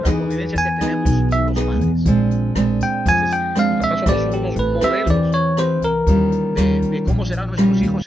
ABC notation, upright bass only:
X:1
M:4/4
L:1/8
Q:1/4=120
K:Am
V:1 name="Upright bass" clef=bass
E,,2 E,, z B,,,3 E,, | _B,,,2 B,,, z F,,3 B,,, | A,,,2 A,,, z E,,3 C,, | _E,,2 E,, z _B,,,3 E,, |]